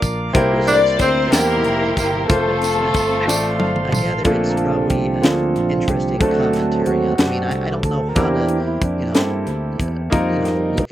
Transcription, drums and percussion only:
0.02 kick medium
0.02 closed hi-hat soft
0.02 tambourine soft
0.35 kick loud
0.35 closed hi-hat medium
0.67 closed hi-hat soft
0.67 tambourine medium
0.99 kick medium
0.99 closed hi-hat medium
0.99 tambourine soft
1.32 snare loud
1.32 closed hi-hat medium
1.32 tambourine medium
1.64 closed hi-hat soft
1.97 kick medium
1.97 closed hi-hat soft
1.97 tambourine soft
2.30 kick loud
2.30 closed hi-hat medium
2.62 snare soft
2.62 closed hi-hat soft
2.62 tambourine medium
2.94 kick medium
2.94 closed hi-hat medium
2.94 tambourine soft
3.28 snare medium
3.28 tambourine medium
3.60 high tom medium
3.76 mid tom medium
3.92 mid tom medium
3.92 tambourine medium
4.25 kick loud
4.25 closed hi-hat medium
4.57 closed hi-hat soft
4.90 kick medium
4.90 closed hi-hat medium
5.24 snare loud
5.24 closed hi-hat medium
5.56 closed hi-hat soft
5.88 kick medium
5.88 closed hi-hat soft
6.21 kick loud
6.21 closed hi-hat medium
6.53 snare soft
6.53 closed hi-hat soft
6.86 closed hi-hat soft
7.18 snare loud
7.18 closed hi-hat medium
7.51 closed hi-hat soft
7.83 kick medium
7.83 closed hi-hat soft
8.16 kick loud
8.16 closed hi-hat medium
8.49 closed hi-hat soft
8.82 kick medium
8.82 closed hi-hat medium
9.15 snare loud
9.15 closed hi-hat medium
9.47 closed hi-hat soft
9.80 kick medium
9.80 closed hi-hat medium
10.12 kick loud
10.12 closed hi-hat medium
10.45 snare soft
10.45 closed hi-hat soft
10.77 kick medium
10.77 closed hi-hat medium

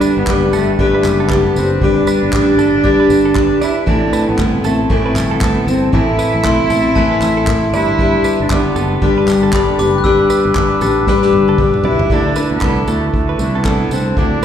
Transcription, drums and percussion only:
0.01 tambourine medium
0.27 kick loud
0.27 clap loud
0.53 tambourine medium
0.79 kick loud
1.04 clap medium
1.04 tambourine medium
1.30 kick loud
1.30 clap loud
1.56 tambourine medium
1.81 kick loud
2.07 tambourine medium
2.33 kick loud
2.33 clap loud
2.59 tambourine medium
2.84 kick loud
3.10 tambourine medium
3.35 kick loud
3.35 clap loud
3.62 tambourine medium
3.87 kick loud
4.13 tambourine medium
4.39 kick loud
4.39 clap loud
4.64 tambourine medium
4.90 kick loud
5.16 clap loud
5.16 tambourine medium
5.41 kick loud
5.41 clap loud
5.68 tambourine medium
5.93 kick loud
6.19 tambourine medium
6.44 kick loud
6.44 clap loud
6.70 tambourine medium
6.96 kick loud
7.21 clap medium
7.21 tambourine medium
7.47 kick loud
7.47 clap loud
7.73 tambourine medium
7.99 kick loud
8.24 tambourine medium
8.50 kick loud
8.50 clap loud
8.76 tambourine medium
9.02 kick loud
9.28 clap loud
9.28 tambourine medium
9.53 kick loud
9.53 clap loud
9.79 tambourine medium
10.04 kick loud
10.30 tambourine medium
10.55 kick loud
10.55 clap loud
10.81 tambourine medium
11.07 kick loud
11.07 snare medium
11.22 snare medium
11.33 high tom medium
11.48 high tom medium
11.58 kick loud
11.58 mid tom medium
11.74 mid tom medium
11.84 floor tom medium
11.99 floor tom medium
12.10 kick loud
12.36 tambourine medium
12.61 kick loud
12.61 clap loud
12.88 tambourine medium
13.14 kick loud
13.39 tambourine medium
13.65 kick loud
13.65 clap loud
13.91 tambourine medium
14.17 kick loud

